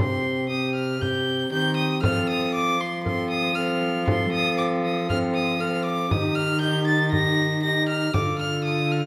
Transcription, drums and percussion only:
1.02 frame drum
2.04 frame drum
3.06 frame drum
4.07 frame drum
5.10 frame drum
6.11 frame drum
7.13 frame drum
8.14 frame drum

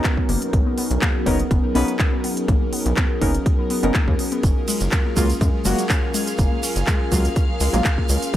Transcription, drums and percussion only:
0.04 kick, clap, closed hi-hat
0.17 kick
0.29 open hi-hat
0.42 closed hi-hat
0.53 kick, closed hi-hat
0.78 open hi-hat
0.91 closed hi-hat
1.02 kick, clap, closed hi-hat
1.26 kick, open hi-hat
1.39 closed hi-hat
1.51 kick, closed hi-hat
1.75 open hi-hat
1.88 closed hi-hat
1.99 kick, clap, closed hi-hat
2.24 open hi-hat
2.37 closed hi-hat
2.48 kick, closed hi-hat
2.73 open hi-hat
2.86 closed hi-hat
2.97 kick, clap, closed hi-hat
3.22 kick, open hi-hat
3.35 closed hi-hat
3.46 kick, closed hi-hat
3.70 open hi-hat
3.83 closed hi-hat
3.94 kick, clap, closed hi-hat
4.08 kick
4.19 open hi-hat
4.32 closed hi-hat
4.43 kick, closed hi-hat, shaker
4.68 open hi-hat, ride, shaker
4.80 closed hi-hat, shaker
4.92 kick, clap, closed hi-hat, shaker
5.17 kick, open hi-hat, ride, shaker
5.30 closed hi-hat, shaker
5.41 kick, closed hi-hat, shaker
5.65 open hi-hat, ride, shaker
5.78 closed hi-hat, shaker
5.89 kick, clap, closed hi-hat, shaker
6.14 open hi-hat, ride, shaker
6.27 closed hi-hat, shaker
6.38 kick, closed hi-hat, shaker
6.63 open hi-hat, ride, shaker
6.76 closed hi-hat, shaker
6.87 kick, clap, closed hi-hat, shaker
7.12 kick, open hi-hat, ride, shaker
7.25 closed hi-hat, shaker
7.36 kick, closed hi-hat, shaker
7.61 open hi-hat, ride, shaker
7.73 closed hi-hat, shaker
7.84 kick, clap, closed hi-hat, shaker
7.98 kick
8.09 open hi-hat, ride, shaker
8.22 closed hi-hat, shaker

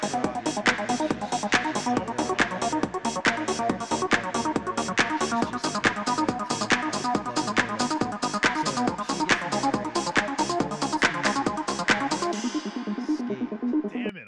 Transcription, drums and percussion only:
0.03 open hi-hat
0.13 closed hi-hat
0.24 kick, closed hi-hat
0.35 closed hi-hat
0.46 open hi-hat
0.57 closed hi-hat
0.67 kick, clap, closed hi-hat
0.78 closed hi-hat
0.89 open hi-hat
1.00 closed hi-hat
1.11 kick, closed hi-hat
1.21 closed hi-hat
1.32 open hi-hat
1.43 closed hi-hat
1.54 kick, clap, closed hi-hat
1.64 closed hi-hat
1.75 open hi-hat
1.97 kick, closed hi-hat
2.08 closed hi-hat
2.18 open hi-hat
2.29 closed hi-hat
2.40 kick, clap, closed hi-hat
2.51 closed hi-hat
2.62 open hi-hat
2.83 kick, closed hi-hat
2.94 closed hi-hat
3.05 open hi-hat
3.16 closed hi-hat
3.26 kick, clap, closed hi-hat
3.37 closed hi-hat
3.48 open hi-hat
3.59 closed hi-hat
3.69 kick, closed hi-hat
3.80 open hi-hat
3.91 open hi-hat
4.13 kick, clap, closed hi-hat
4.23 closed hi-hat
4.34 open hi-hat
4.45 closed hi-hat
4.56 kick, closed hi-hat
4.67 closed hi-hat
4.77 open hi-hat
4.99 kick, clap, closed hi-hat
5.10 closed hi-hat
5.21 open hi-hat
5.31 closed hi-hat
5.42 kick, closed hi-hat, shaker
5.53 closed hi-hat
5.64 open hi-hat, shaker
5.75 closed hi-hat, shaker
5.85 kick, clap, closed hi-hat, shaker
5.96 closed hi-hat
6.07 open hi-hat, shaker
6.18 closed hi-hat, shaker
6.29 kick, closed hi-hat, shaker
6.39 closed hi-hat
6.50 open hi-hat, shaker
6.61 closed hi-hat, shaker
6.72 kick, clap, closed hi-hat, shaker
6.82 closed hi-hat
6.93 open hi-hat, shaker
7.04 shaker
7.15 kick, closed hi-hat, shaker
7.26 closed hi-hat
7.36 open hi-hat, shaker
7.47 closed hi-hat, shaker
7.58 kick, clap, closed hi-hat, shaker
7.69 closed hi-hat
7.80 open hi-hat, shaker
7.90 closed hi-hat, shaker
8.01 kick, closed hi-hat, shaker
8.12 closed hi-hat
8.23 open hi-hat, shaker
8.34 closed hi-hat, shaker
8.44 kick, clap, closed hi-hat, shaker
8.55 closed hi-hat
8.66 open hi-hat, shaker
8.77 closed hi-hat, shaker
8.88 kick, closed hi-hat, shaker
8.98 closed hi-hat
9.09 open hi-hat, shaker
9.20 shaker
9.31 kick, clap, closed hi-hat, shaker
9.41 closed hi-hat
9.52 open hi-hat, shaker
9.63 closed hi-hat, shaker
9.74 kick, closed hi-hat, shaker
9.85 closed hi-hat
9.95 open hi-hat, shaker
10.06 closed hi-hat, shaker
10.17 kick, clap, closed hi-hat, shaker
10.28 closed hi-hat
10.39 open hi-hat, shaker
10.49 closed hi-hat, shaker
10.60 kick, closed hi-hat, shaker
10.71 open hi-hat
10.82 open hi-hat, shaker
10.92 closed hi-hat, shaker
11.03 kick, clap, closed hi-hat, shaker
11.14 closed hi-hat
11.25 clap, open hi-hat, shaker
11.36 shaker
11.46 kick, closed hi-hat, shaker
11.57 closed hi-hat
11.68 open hi-hat, shaker
11.79 closed hi-hat, shaker
11.90 kick, clap, closed hi-hat, shaker
12.00 closed hi-hat
12.11 open hi-hat, shaker
12.22 closed hi-hat, shaker
12.33 crash

